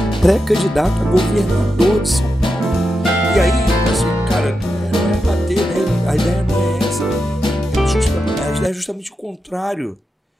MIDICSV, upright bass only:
0, 0, Header, 1, 3, 480
1, 0, Start_track
1, 0, Key_signature, 0, "major"
1, 0, Tempo, 313152
1, 342, Time_signature, 4, 2, 24, 8
1, 13283, End_track
2, 0, Start_track
2, 0, Title_t, "Upright bass"
2, 0, Program_c, 0, 32
2, 0, Note_on_c, 0, 33, 83
2, 285, Note_off_c, 0, 33, 0
2, 333, Note_on_c, 0, 38, 93
2, 1065, Note_off_c, 0, 38, 0
2, 1293, Note_on_c, 0, 33, 87
2, 2208, Note_off_c, 0, 33, 0
2, 2263, Note_on_c, 0, 31, 88
2, 3174, Note_off_c, 0, 31, 0
2, 3207, Note_on_c, 0, 36, 87
2, 3660, Note_off_c, 0, 36, 0
2, 3678, Note_on_c, 0, 48, 75
2, 4135, Note_off_c, 0, 48, 0
2, 4165, Note_on_c, 0, 41, 88
2, 5084, Note_off_c, 0, 41, 0
2, 5130, Note_on_c, 0, 36, 86
2, 5582, Note_off_c, 0, 36, 0
2, 5591, Note_on_c, 0, 33, 78
2, 6052, Note_off_c, 0, 33, 0
2, 6077, Note_on_c, 0, 34, 91
2, 6535, Note_off_c, 0, 34, 0
2, 6576, Note_on_c, 0, 32, 77
2, 7025, Note_off_c, 0, 32, 0
2, 7053, Note_on_c, 0, 41, 84
2, 7653, Note_off_c, 0, 41, 0
2, 7706, Note_on_c, 0, 44, 66
2, 7853, Note_off_c, 0, 44, 0
2, 7865, Note_on_c, 0, 40, 72
2, 8013, Note_off_c, 0, 40, 0
2, 8019, Note_on_c, 0, 39, 87
2, 8749, Note_off_c, 0, 39, 0
2, 8991, Note_on_c, 0, 34, 89
2, 9899, Note_off_c, 0, 34, 0
2, 9933, Note_on_c, 0, 31, 87
2, 10850, Note_off_c, 0, 31, 0
2, 10892, Note_on_c, 0, 38, 85
2, 11810, Note_off_c, 0, 38, 0
2, 11854, Note_on_c, 0, 36, 87
2, 12325, Note_off_c, 0, 36, 0
2, 12339, Note_on_c, 0, 40, 88
2, 12808, Note_off_c, 0, 40, 0
2, 12824, Note_on_c, 0, 38, 83
2, 13283, Note_off_c, 0, 38, 0
2, 13283, End_track
3, 0, Start_track
3, 0, Title_t, "Muted upright bass strokes"
3, 1142, Note_on_c, 9, 29, 44
3, 1296, Note_off_c, 9, 29, 0
3, 8800, Note_on_c, 9, 29, 41
3, 8953, Note_off_c, 9, 29, 0
3, 13283, End_track
0, 0, End_of_file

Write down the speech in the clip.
Pré-candidato a governador de São Paulo. E aí, assim, cara, não é, não é bater nele, a ideia não é essa. É Justa, a ideia é justamente o contrário.